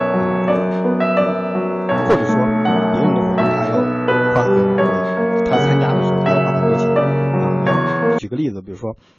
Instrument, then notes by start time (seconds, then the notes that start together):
grand piano
Already playing: B1 F#2 B3 C#5 D5 E5
0.14 F#3
0.48 F#2 D5
0.84 B3
1.00 E5
1.17 F#2 D5
1.55 F#3
1.89 B1 C#5
2.29 A3
2.65 F#2 F#5
3.04 F#3
3.38 B1 E5
3.74 B3
4.08 B2 B4
4.45 G3
4.78 F#2 C#5
5.17 A#3
5.53 C#3 F#5
5.92 F#3
6.26 C#3 E5
6.62 A#3
6.96 C#3 D5
7.34 F#3
7.67 E2 C#5
8.02 A#3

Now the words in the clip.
呃，或者说别人的活动他要花呃每他参加的时候他要花很多钱啊。那举个例子，比如说